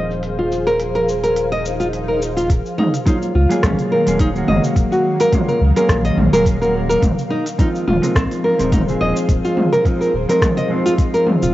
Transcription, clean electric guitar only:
Already playing: F3 G#3 C4 D#4 F4
3.05 F#3 G#3 A#3 C#4 F4
3.49 F#3 G#3 A#3 C#4 G#4
4.06 F#3 G#3 A#3 C#4 G#4
4.33 F#3 G#3 A#3 C#4
4.37 F#4
5.32 F#3 G#3 A#3 C#4 F4
5.76 F#3 G#3 A#3 C#4 G#4
6.33 F#3 G#3 A#3 C#4 G#4
6.61 F#3 G#3 A#3 C#4 F#4
7.58 F3 G#3 C4 D#4 F4
8.02 F3 G#3 C4 D#4 A#4
8.59 F3 G#3 C4 D#4 A#4
8.86 F3 G#3 C4 D#4 G#4
9.85 F3 G#3 C4 D#4 F4
10.29 F3 G#3 C4 D#4 A#4
10.68 F3 G#3 C4 D#4
10.73 F4

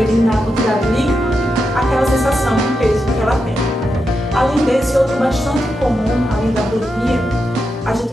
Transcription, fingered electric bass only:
Already playing: C2
0.32 G1
0.83 D2
0.96 C2
1.09 A#1
1.45 A#1
1.58 G1
1.83 B1
2.08 C2
2.32 G1
2.83 D2
2.95 C2
3.08 C2
3.45 A1
3.57 A#1
3.83 C2
3.94 D#2
4.07 A#1
4.31 C2
4.82 A#1
5.32 A#1
5.44 C2
5.82 A1
6.07 A#1
6.32 C2
6.82 A#1
7.07 F2
7.31 A#2
7.82 A1

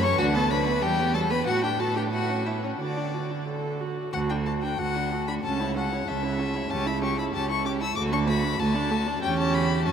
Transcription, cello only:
Already playing: F#2
0.19 D2
0.83 E2
1.47 A2
2.79 D3
4.14 D2
4.79 D2
5.44 C#2
6.07 C#2
6.71 C#2
7.34 C#2
7.97 D2
8.59 D2
9.22 E2
9.87 F#2

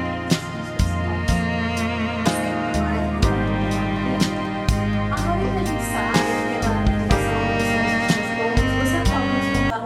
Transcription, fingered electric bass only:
Already playing: F2
0.79 F2
1.29 F2
2.74 D#2
3.23 G#1
4.68 G#1
5.17 G#1
6.62 G1
7.11 G1
8.57 G1
9.54 G1

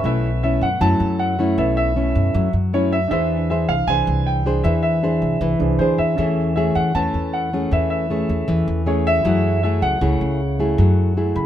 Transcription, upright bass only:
0.04 B1
0.61 F#2
0.81 F#2
1.00 F#2
1.58 B1
2.15 F#2
2.34 F#2
2.53 F#2
3.11 E2
3.69 C2
3.87 C2
4.07 C2
4.64 E2
5.22 C2
5.41 C2
5.60 C2
5.79 D2
5.98 E2
6.18 E2
6.75 E2
6.95 E2
7.14 E2
7.71 E2
8.29 E2
8.48 E2
8.68 E2
9.25 F#2
9.82 C#2
10.01 C#2
10.21 C#2
10.78 F#2
11.36 C#2

